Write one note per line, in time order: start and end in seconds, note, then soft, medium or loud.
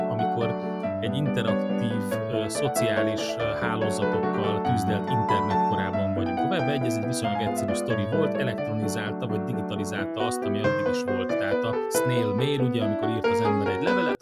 0.00 0.13 F#3 soft
0.00 0.13 A3 soft
0.00 0.14 D4 soft
0.00 0.19 E5 medium
0.19 0.35 F#3 soft
0.19 0.35 A3 soft
0.19 0.35 D4 soft
0.19 0.32 F#5 medium
0.41 0.56 F#3 soft
0.41 0.57 A3 soft
0.41 0.57 D4 soft
0.41 0.83 D5 medium
0.62 0.78 F#3 soft
0.62 0.78 A3 soft
0.62 0.78 D4 soft
0.83 1.04 G2 soft
0.83 1.26 E5 medium
1.05 1.20 G3 soft
1.05 1.21 B3 soft
1.05 1.21 D4 soft
1.26 1.42 G3 soft
1.26 1.42 B3 soft
1.26 1.42 D4 soft
1.26 1.45 D5 medium
1.48 1.63 G3 soft
1.48 1.63 B3 soft
1.48 1.64 D4 soft
1.48 1.90 C#5 medium
1.69 1.84 G3 soft
1.69 1.85 B3 soft
1.69 1.85 D4 soft
1.91 2.06 G3 soft
1.91 2.06 B3 soft
1.91 2.06 D4 soft
1.91 2.12 B4 medium
2.11 2.32 A2 soft
2.11 2.44 C#5 medium
2.33 2.49 E3 soft
2.33 2.49 A3 soft
2.33 2.49 E4 soft
2.44 2.54 E5 medium
2.55 2.70 E3 soft
2.55 2.70 A3 soft
2.55 2.71 E4 soft
2.55 2.65 D5 medium
2.65 2.76 F#5 soft
2.76 2.91 E3 soft
2.76 2.92 A3 soft
2.76 2.92 E4 soft
2.76 2.88 E5 medium
2.97 3.12 E3 soft
2.97 3.13 A3 soft
2.97 3.13 E4 soft
2.97 3.10 C#5 medium
3.18 3.34 E3 soft
3.18 3.34 A3 soft
3.18 3.34 E4 soft
3.18 3.29 D5 medium
3.28 3.39 E5 soft
3.40 3.60 D2 soft
3.40 3.65 D5 medium
3.61 3.76 F#3 soft
3.61 3.76 A3 soft
3.61 3.77 D4 soft
3.81 3.97 F#3 soft
3.81 3.97 A3 soft
3.81 3.97 D4 soft
3.81 3.94 C#5 medium
4.02 4.17 F#3 soft
4.02 4.18 A3 soft
4.02 4.18 D4 soft
4.02 4.13 B4 medium
4.12 4.23 A4 medium
4.23 4.38 F#3 soft
4.23 4.39 A3 soft
4.23 4.39 D4 soft
4.23 4.34 F#4 medium
4.34 4.45 G4 medium
4.44 4.60 F#3 soft
4.44 4.60 A3 soft
4.44 4.60 D4 soft
4.44 4.63 A4 medium
4.65 4.86 F#2 medium
4.65 5.08 F#5 medium
4.87 5.02 F#3 soft
4.87 5.03 A3 soft
4.87 5.03 D4 soft
5.07 5.23 F#3 soft
5.07 5.23 A3 soft
5.07 5.24 D4 soft
5.07 5.29 A5 medium
5.29 5.45 F#3 soft
5.29 5.45 A3 soft
5.29 5.45 D4 soft
5.29 5.50 B5 loud
5.50 5.66 F#3 soft
5.50 5.66 A3 soft
5.50 5.67 D4 soft
5.50 5.90 A5 medium
5.72 5.88 F#3 soft
5.72 5.88 A3 soft
5.72 5.88 D4 soft
5.93 6.15 G2 medium
5.93 6.13 E5 medium
6.16 6.32 E3 soft
6.16 6.32 B3 soft
6.16 6.32 E4 soft
6.26 6.37 G5 medium
6.37 6.53 E3 soft
6.37 6.53 B3 soft
6.37 6.53 E4 soft
6.37 6.50 F#5 medium
6.59 6.75 E3 soft
6.59 6.75 B3 soft
6.59 6.75 E4 soft
6.59 7.20 G5 medium
6.81 6.96 E3 soft
6.81 6.97 B3 soft
6.81 6.97 E4 soft
7.03 7.18 E3 soft
7.03 7.18 B3 soft
7.03 7.19 E4 soft
7.24 7.46 G#2 soft
7.24 7.35 F5 medium
7.35 7.46 G#5 medium
7.46 7.62 G#3 soft
7.46 7.62 B3 soft
7.46 7.63 F4 soft
7.46 7.57 F5 medium
7.57 7.68 E5 medium
7.68 7.84 G#3 soft
7.68 7.85 B3 soft
7.68 7.85 F4 soft
7.68 7.88 D5 medium
7.90 8.12 A2 soft
7.90 8.10 C#5 medium
8.12 8.29 G3 soft
8.12 8.29 A3 soft
8.12 8.29 E4 soft
8.12 8.24 B4 medium
8.23 8.35 D5 soft
8.35 8.52 G3 soft
8.35 8.52 A3 soft
8.35 8.52 E4 soft
8.35 8.47 C#5 medium
8.46 8.58 E5 soft
8.58 8.81 D3 soft
8.58 9.00 D5 medium
8.82 8.99 F#3 soft
8.82 8.99 A3 soft
8.82 9.00 D4 soft
9.06 9.22 F#3 soft
9.06 9.23 A3 soft
9.06 9.23 D4 soft
9.29 9.46 F#3 soft
9.29 9.46 A3 soft
9.29 9.46 D4 soft
9.52 9.69 F#3 soft
9.52 9.69 A3 soft
9.52 9.70 D4 soft
9.76 9.92 F#3 soft
9.76 9.92 A3 soft
9.76 9.92 D4 soft
9.98 10.20 E3 medium
10.20 10.40 B3 soft
10.20 10.40 F#4 medium
10.42 10.58 B3 soft
10.42 10.58 E4 soft
10.42 10.62 G4 soft
10.64 10.86 D#3 soft
10.64 10.86 C5 loud
10.86 11.06 B3 soft
10.86 10.99 B4 medium
11.08 11.23 B3 soft
11.08 11.24 F#4 soft
11.08 11.27 C5 medium
11.29 11.51 E3 medium
11.29 11.51 D5 medium
11.51 11.74 B3 soft
11.51 11.73 B4 medium
11.73 11.96 G4 soft
11.73 11.95 A4 medium
11.95 12.16 E3 soft
11.95 12.38 B4 medium
12.16 12.39 B3 soft
12.38 12.60 G4 soft
12.38 12.58 A4 medium
12.60 12.80 B3 medium
12.81 13.01 D4 soft
12.81 13.02 E4 medium
13.03 13.18 D4 soft
13.03 13.15 F#4 medium
13.24 13.45 A#3 medium
13.24 13.45 A#4 loud
13.45 13.65 C#4 medium
13.45 13.64 G#4 medium
13.66 13.82 C#4 soft
13.66 13.82 F#4 soft
13.66 13.87 A#4 medium
13.87 14.08 B3 medium
13.87 14.06 B4 loud
14.09 14.15 D4 soft
14.09 14.15 G4 medium